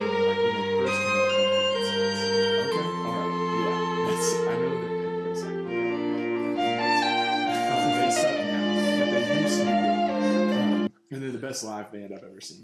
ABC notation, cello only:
X:1
M:3/4
L:1/8
Q:1/4=67
K:Bb
V:1 name="Cello" clef=bass
G,,4 G,,2 | F,,6 | B,,2 B,,2 B,,2 | _A,,2 A,,2 A,,2 |]